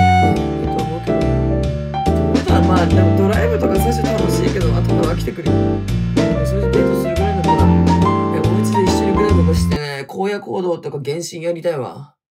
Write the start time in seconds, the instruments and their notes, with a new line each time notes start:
Already playing: upright bass F#2
0.00 soprano saxophone F#5
0.22 grand piano E3 A3 D4 G4
0.36 upright bass D2, ride
0.64 grand piano G5, kick
0.78 upright bass A#1, hi-hat pedal, ride
1.07 grand piano E3 A3 D4 G4 E5, ride
1.21 upright bass C2, ride
1.51 grand piano D5
1.63 upright bass D2, ride
1.94 grand piano G5
2.06 upright bass E2, grand piano E3 A3 D4 G4, hi-hat pedal, ride
2.10 grand piano E5
2.34 snare
2.48 upright bass F2, grand piano E3 A3 D4 E4, hi-hat pedal, ride
2.53 grand piano G5
2.62 snare
2.76 snare, ride
2.90 upright bass G2, grand piano E3 A3 D4 G4, ride
2.96 grand piano E5
3.33 upright bass E2, hi-hat pedal, ride
3.38 grand piano D5
3.62 grand piano E3 A3 D4 G4
3.75 upright bass D2, ride
3.80 grand piano G5
4.04 grand piano E5, snare
4.18 upright bass C2, grand piano F3 A#3 E4 A4, ride
4.32 snare
4.46 snare
4.61 upright bass A#1, hi-hat pedal, ride
4.89 grand piano E3 A3 D4 G4, ride
5.03 upright bass A1, hi-hat pedal, ride
5.31 muted upright bass stroke
5.46 upright bass G1, grand piano E3 A3 D4 G4, ride
5.88 upright bass A#1, hi-hat pedal, ride
6.16 grand piano E3 A3 D4 A#4 E5, snare, ride
6.31 upright bass C2
6.35 grand piano D5
6.63 grand piano A#4
6.73 upright bass D2, grand piano G3 C4 F4 A#4, ride
6.77 grand piano C5
7.05 grand piano E5
7.16 upright bass E2, hi-hat pedal, ride
7.21 grand piano G5
7.44 grand piano E3 A3 D4 G4, ride
7.48 grand piano A#5
7.58 upright bass F2, hi-hat pedal
7.63 grand piano A5
7.87 grand piano A#5, snare, ride
8.01 upright bass G2, grand piano E3 A3 D4 G4, ride
8.05 grand piano C6
8.44 upright bass A2, hi-hat pedal, ride
8.72 grand piano A#5, ride
8.86 upright bass E2, grand piano E3 A3 D4 G4 A5, snare, ride
9.15 grand piano C6, muted upright bass stroke, kick
9.29 upright bass F2, ride
9.57 kick
9.71 upright bass C#2, grand piano G3 C4 F4 A4, ride